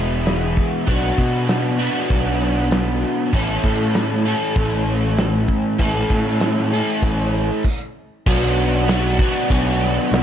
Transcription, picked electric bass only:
0.00 0.58 E1 loud
0.88 1.11 B1 medium
1.18 1.88 B2 medium
2.10 3.03 B1 loud
3.33 3.57 A1 medium
3.64 4.34 A2 medium
4.56 5.50 A1 loud
5.80 6.03 A1 loud
6.10 6.80 A2 medium
7.02 7.49 A1 loud
8.27 9.20 B1 loud
9.50 9.97 B1 loud
10.12 10.22 B1 loud

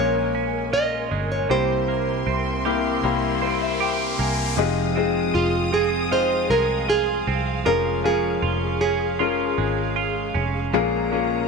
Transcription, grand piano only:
0.00 1.52 A#2 medium
0.00 1.52 F3 medium
0.00 1.50 A#3 medium
0.00 1.53 C#4 medium
0.00 1.53 F4 medium
0.00 1.53 G#4 medium
0.00 1.53 A#4 medium
1.50 2.62 C3 medium
1.50 2.62 G3 medium
1.50 2.60 A#3 medium
1.50 2.60 C4 medium
1.50 2.60 E4 medium
1.50 2.60 G4 medium
2.65 3.02 A#3 medium
2.65 3.02 C4 medium
2.65 3.02 E4 medium
2.65 3.02 A#4 medium
3.04 4.51 G3 medium
3.04 4.50 A#3 medium
3.04 4.50 C4 medium
3.04 4.51 E4 medium
3.43 3.61 C5 medium
3.62 3.80 E5 medium
3.81 4.17 G5 medium
4.20 4.55 G#5 medium
4.58 5.69 C3 medium
4.58 4.94 G#3 medium
4.58 4.94 C4 medium
4.58 4.95 D#4 medium
4.58 4.95 F4 medium
4.58 4.95 G#4 medium
4.97 6.06 G#3 medium
4.97 6.06 C4 medium
4.97 6.06 D#4 medium
4.97 6.06 F4 medium
4.97 6.06 G#4 medium
6.11 7.58 G#3 medium
6.11 7.58 C4 medium
6.11 7.58 D#4 medium
6.11 7.58 F4 medium
6.11 7.58 G#4 medium
7.66 8.02 F3 medium
7.66 8.02 G#3 medium
7.66 8.03 C#4 medium
7.66 8.03 F4 medium
7.66 8.03 G#4 medium
8.05 9.14 F3 medium
8.05 9.14 G#3 medium
8.05 9.14 C#4 medium
8.05 9.14 F4 medium
8.05 9.14 A#4 medium
9.20 10.66 F3 medium
9.20 10.66 G#3 medium
9.20 10.66 C#4 medium
9.20 10.66 F4 medium
9.20 10.66 A#4 medium
10.74 11.47 A#2 medium
10.74 11.47 F3 medium
10.74 11.10 G#3 medium
10.74 11.10 A#3 medium
10.74 11.10 C#4 medium
10.74 11.10 F4 medium
10.74 11.10 G#4 loud
11.12 11.47 G#3 medium
11.12 11.47 A#3 medium
11.12 11.47 C#4 medium
11.12 11.47 F4 medium
11.12 11.47 G#4 medium

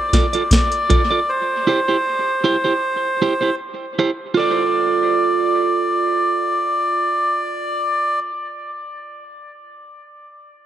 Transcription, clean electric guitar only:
0.14 0.25 F4 medium
0.14 0.25 A4 medium
0.14 0.26 D5 medium
0.33 0.42 F4 medium
0.33 0.42 A4 medium
0.33 0.41 D5 medium
0.90 1.01 F4 medium
0.90 1.02 A4 medium
0.90 1.02 D5 medium
1.11 1.19 F4 medium
1.11 1.19 A4 medium
1.11 1.19 D5 medium
1.67 1.79 E4 medium
1.67 1.79 G4 loud
1.67 1.80 C5 loud
1.88 1.96 E4 medium
1.88 1.96 G4 medium
1.88 1.96 C5 medium
2.44 2.56 E4 medium
2.44 2.56 G4 medium
2.44 2.56 C5 medium
2.64 2.73 E4 soft
2.64 2.73 G4 medium
2.64 2.72 C5 medium
3.22 3.33 E4 medium
3.22 3.33 G4 medium
3.22 3.33 C5 medium
3.41 3.50 E4 soft
3.41 3.50 G4 medium
3.41 3.49 C5 medium
3.99 4.10 E4 medium
3.99 4.10 G4 medium
3.99 4.10 C5 medium
4.34 8.31 F4 medium
4.34 8.34 A4 medium
4.39 8.36 D5 medium

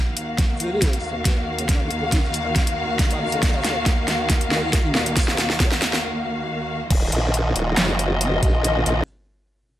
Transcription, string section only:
0.00 6.87 D#2 medium
0.00 6.87 D#3 medium
0.00 6.87 A#3 medium
0.00 6.87 F#4 medium
0.00 6.87 F5 medium
6.91 9.04 D#3 medium
6.91 9.04 A#3 medium
6.91 9.04 F4 medium
6.91 9.04 F#4 medium
6.91 9.04 D#5 medium

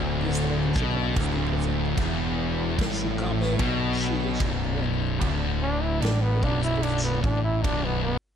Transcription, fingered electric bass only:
0.00 0.71 D1 loud
0.76 1.13 B1 loud
1.17 1.93 D1 loud
1.98 2.74 E1 loud
2.79 3.55 A1 loud
3.59 4.36 B1 medium
4.40 5.17 B0 medium
5.22 5.98 D1 loud
6.03 6.40 A1 medium
6.43 7.20 B0 loud
7.24 7.62 A1 medium
7.64 8.18 B0 loud

